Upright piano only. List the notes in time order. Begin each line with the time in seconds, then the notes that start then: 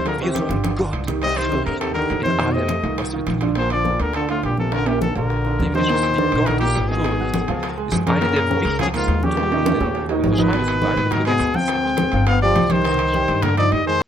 0.06 F3 F4 G#4
0.21 C3 C4 C5
0.50 D3 D4 F4
0.78 D3 D4 F4
1.08 D#3 D#4 G4
1.23 C3 C4 C5
1.38 D#3 D#4 G4
1.53 C3 C4 C5
1.82 D#3 D#4 G4
1.96 D#3 D#4 G4
2.25 C3 C4 C5
2.41 D#3 D#4 F4
2.55 C3 C4 C5
2.84 D#3 D#4 F4
3.13 D#3 D#4 F4
3.42 D3 D4 F4
3.57 A#2 A#3 A#4
3.70 D3 D4 F4
3.85 A#2 A#3 A#4
4.15 D3 D4 F4
4.29 D3 D4 F4
4.58 A#2 A#3 A#4
4.73 D3 D4 F4
4.88 A#2 A#3 A#4
5.17 D3 D4 F4
5.46 D3 D4 F4
5.75 D3 D4 D#4
5.89 A#2 A#3 A#4
6.18 D3 D4 D5
6.47 D#3 D#4 D#5
6.62 A#3 A#4 A#5
6.91 D#3 D#4 D#5
7.20 F#3 F#4 F#5
7.49 F3 F4 F5
7.78 G#3 G#4 G#5
8.06 C#3 C#4 C#5
8.21 A#2 A#3 A#4
8.50 C#3 C#4 C#5
8.79 F3 F4 F5
8.94 A#3 A#4 A#5
9.23 C#3 C#4 C#5
9.52 D#3 D#4 D#5
9.81 C#3 C#4 C#5
10.10 D#3 D#4 D#5
10.39 D#3 D#4 D#5
10.53 B2 B3 B4
10.82 D#3 D#4 D#5
11.11 F#3 F#4 F#5
11.26 B3 B4 B5
11.55 F3 F4 F5
11.84 G#3 G#4 G#5
12.13 F3 F4 F5
12.42 G3 G4 G5
12.71 G3 G4 G5
12.86 D#3 D#4 D#5
13.14 G3 G4 G5
13.43 A#3 A#4 A#5
13.58 D#4 D#5 D#6
13.87 G#3 G#4 G#5